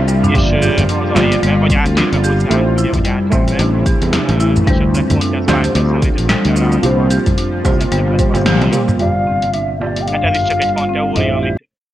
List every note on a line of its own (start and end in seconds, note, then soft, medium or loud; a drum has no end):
0.00 0.28 C2 medium
0.00 0.32 C3 medium
0.00 2.47 F3 medium
0.00 4.63 G3 medium
0.00 2.47 A#3 medium
0.00 0.33 F4 loud
0.08 0.23 G3 medium
0.08 shaker medium
0.24 0.34 D4 loud
0.24 darbuka ka soft
0.24 darbuka dum medium
0.24 shaker soft
0.33 0.68 G1 medium
0.33 2.49 D3 medium
0.33 1.12 A#3 medium
0.33 0.44 D4 medium
0.33 1.13 F4 medium
0.33 2.49 F4 loud
0.33 1.14 G4 medium
0.33 1.14 D5 loud
0.33 kick loud
0.33 open hi-hat medium
0.33 shaker soft
0.62 0.88 G4 medium
0.62 shaker medium
0.78 0.85 G1 medium
0.78 open hi-hat soft
0.78 darbuka ka soft
0.78 darbuka dum medium
0.78 shaker soft
0.89 1.15 D4 medium
0.89 open hi-hat medium
0.89 shaker soft
1.14 1.35 G1 medium
1.14 2.47 A#3 medium
1.14 2.48 F4 medium
1.14 1.31 F4 medium
1.14 2.49 G4 medium
1.14 2.49 D5 medium
1.14 snare medium
1.14 darbuka tek medium
1.14 shaker medium
1.32 open hi-hat soft
1.32 darbuka ka medium
1.32 shaker soft
1.43 1.76 G1 loud
1.43 1.52 G3 loud
1.43 open hi-hat soft
1.43 shaker soft
1.70 1.96 C4 medium
1.70 kick loud
1.70 open hi-hat soft
1.70 shaker medium
1.85 2.01 D2 medium
1.85 open hi-hat soft
1.85 shaker soft
1.97 2.06 D4 medium
1.97 snare medium
1.97 open hi-hat medium
1.97 darbuka ka soft
1.97 shaker soft
2.13 2.44 G1 loud
2.13 open hi-hat soft
2.24 2.50 G4 medium
2.24 shaker medium
2.40 shaker soft
2.49 2.84 A1 loud
2.49 4.65 C3 medium
2.49 4.65 E3 medium
2.49 3.28 A3 medium
2.49 6.79 A3 medium
2.49 2.77 D4 medium
2.49 3.29 E4 medium
2.49 4.65 E4 medium
2.49 3.30 G4 medium
2.49 3.30 C5 loud
2.49 open hi-hat medium
2.49 shaker soft
2.67 darbuka tek soft
2.78 2.93 E4 medium
2.78 shaker medium
2.93 3.01 A1 medium
2.93 kick medium
2.93 open hi-hat soft
2.93 darbuka ka medium
2.93 darbuka dum medium
2.93 shaker soft
3.05 3.14 G3 loud
3.05 open hi-hat medium
3.05 shaker soft
3.30 3.51 A1 medium
3.30 4.63 A3 medium
3.30 3.58 C4 medium
3.30 4.64 E4 medium
3.30 4.65 G4 medium
3.30 4.65 C5 loud
3.30 kick medium
3.30 darbuka tek medium
3.30 shaker medium
3.48 open hi-hat soft
3.48 darbuka ka soft
3.48 shaker soft
3.59 3.93 A1 loud
3.59 3.68 D4 medium
3.59 open hi-hat medium
3.59 shaker soft
3.75 darbuka tek soft
3.86 4.12 G4 medium
3.86 kick loud
3.86 open hi-hat medium
3.86 shaker medium
4.02 4.17 E2 medium
4.02 open hi-hat soft
4.02 darbuka tek medium
4.02 shaker soft
4.13 4.39 D4 medium
4.13 snare medium
4.13 open hi-hat medium
4.13 darbuka ka soft
4.13 shaker soft
4.29 4.61 A1 loud
4.29 open hi-hat soft
4.29 darbuka tek medium
4.40 4.55 E4 medium
4.40 shaker medium
4.56 darbuka ka soft
4.56 darbuka dum medium
4.56 shaker soft
4.65 5.01 D2 medium
4.65 6.81 D3 medium
4.65 8.95 F3 medium
4.65 4.76 G3 loud
4.65 5.45 A3 medium
4.65 6.81 C4 medium
4.65 5.45 D4 medium
4.65 8.96 F4 medium
4.65 5.46 F4 medium
4.65 5.47 C5 loud
4.65 kick loud
4.65 open hi-hat medium
4.65 shaker soft
4.94 5.20 C4 medium
4.94 shaker medium
5.10 5.17 D2 medium
5.10 open hi-hat soft
5.10 darbuka ka soft
5.10 darbuka dum medium
5.10 shaker soft
5.21 5.30 D4 medium
5.21 open hi-hat medium
5.21 shaker soft
5.46 5.67 D2 medium
5.46 6.80 A3 medium
5.46 6.80 D4 medium
5.46 6.81 F4 medium
5.46 5.74 G4 medium
5.46 6.82 C5 loud
5.46 snare medium
5.46 darbuka tek medium
5.46 shaker medium
5.64 open hi-hat medium
5.64 darbuka ka medium
5.64 shaker soft
5.75 6.09 D2 loud
5.75 6.01 D4 medium
5.75 open hi-hat medium
5.75 shaker soft
6.02 6.17 F4 medium
6.02 kick loud
6.02 open hi-hat soft
6.02 shaker medium
6.18 6.34 A1 medium
6.18 open hi-hat soft
6.18 shaker soft
6.29 6.38 G3 loud
6.29 snare medium
6.29 open hi-hat medium
6.29 darbuka ka soft
6.29 shaker soft
6.45 6.77 D2 loud
6.45 open hi-hat soft
6.56 6.82 C4 medium
6.56 shaker medium
6.72 shaker soft
6.81 7.17 C2 medium
6.81 8.98 C3 medium
6.81 8.98 G3 medium
6.81 7.61 A#3 medium
6.81 8.98 A#3 medium
6.81 6.92 D4 medium
6.81 7.61 F4 medium
6.81 7.62 G4 medium
6.81 open hi-hat medium
6.81 shaker soft
6.85 7.63 C5 loud
7.00 darbuka tek soft
7.10 7.36 G4 medium
7.10 open hi-hat soft
7.10 darbuka ka soft
7.10 shaker medium
7.26 7.33 C2 medium
7.26 kick medium
7.26 open hi-hat soft
7.26 darbuka ka soft
7.26 darbuka dum medium
7.26 shaker soft
7.38 7.63 D4 medium
7.38 open hi-hat medium
7.38 shaker soft
7.63 7.83 C2 medium
7.63 8.16 A#3 medium
7.63 8.16 F4 medium
7.63 7.80 F4 medium
7.63 8.16 G4 medium
7.63 8.17 C5 medium
7.63 kick loud
7.63 open hi-hat soft
7.63 darbuka tek medium
7.63 shaker medium
7.80 open hi-hat soft
7.80 darbuka ka medium
7.80 shaker soft
7.92 8.25 G1 medium
7.92 8.01 G3 loud
7.92 open hi-hat medium
7.92 shaker soft
8.08 darbuka tek soft
8.18 8.33 G3 medium
8.18 8.30 A#3 medium
8.18 8.30 F4 medium
8.18 8.31 G4 medium
8.18 8.31 C5 medium
8.18 kick loud
8.18 open hi-hat medium
8.18 shaker medium
8.34 8.61 G1 loud
8.34 8.70 A#3 medium
8.34 8.70 F4 medium
8.34 8.70 G4 medium
8.34 8.70 C5 loud
8.34 open hi-hat soft
8.34 darbuka tek medium
8.34 shaker soft
8.46 8.61 G4 medium
8.46 snare medium
8.46 open hi-hat medium
8.46 high tom medium
8.46 darbuka ka soft
8.46 shaker soft
8.61 8.68 C2 loud
8.61 open hi-hat soft
8.61 high tom medium
8.61 darbuka tek medium
8.72 8.87 G3 medium
8.72 8.96 A#3 medium
8.72 8.97 F4 medium
8.72 8.97 G4 medium
8.72 8.98 C5 medium
8.72 open hi-hat soft
8.72 mid tom medium
8.72 shaker medium
8.88 8.99 G3 medium
8.88 mid tom medium
8.88 darbuka ka soft
8.88 darbuka dum medium
8.88 shaker soft
8.97 11.14 G1 medium
8.97 11.14 D3 medium
8.97 11.14 F3 medium
8.97 11.58 G3 medium
8.97 9.09 G3 medium
8.97 9.77 A#3 medium
8.97 11.14 A#3 medium
8.97 9.78 F4 medium
8.97 11.14 F4 medium
8.97 9.78 G4 medium
8.97 9.55 F5 loud
8.97 open hi-hat soft
9.01 9.79 D5 medium
9.27 9.53 C4 medium
9.27 darbuka ka soft
9.42 open hi-hat soft
9.42 darbuka ka soft
9.54 9.63 D4 medium
9.54 9.79 E5 medium
9.54 open hi-hat soft
9.79 11.12 A#3 medium
9.79 11.13 F4 medium
9.79 10.07 G4 medium
9.79 11.13 G4 medium
9.79 10.03 D5 medium
9.79 11.14 D5 medium
9.79 darbuka tek medium
9.96 open hi-hat soft
9.96 darbuka ka soft
10.01 10.08 G5 medium
10.07 10.34 D4 medium
10.07 11.14 F5 loud
10.07 open hi-hat soft
10.24 darbuka dum medium
10.35 10.50 F4 medium
10.35 open hi-hat soft
10.50 open hi-hat soft
10.62 10.71 G3 medium
10.62 open hi-hat soft
10.62 darbuka ka soft
10.78 open hi-hat soft
10.89 11.15 C4 medium
11.14 11.58 A1 medium
11.14 11.58 C3 medium
11.14 11.58 E3 medium
11.14 11.58 A3 medium
11.14 11.25 D4 medium
11.14 11.58 E4 medium
11.14 11.58 G4 medium
11.14 11.58 E5 medium
11.14 open hi-hat soft
11.14 darbuka dum medium
11.18 11.58 C5 medium
11.33 darbuka tek soft
11.43 11.58 G4 medium
11.43 darbuka ka soft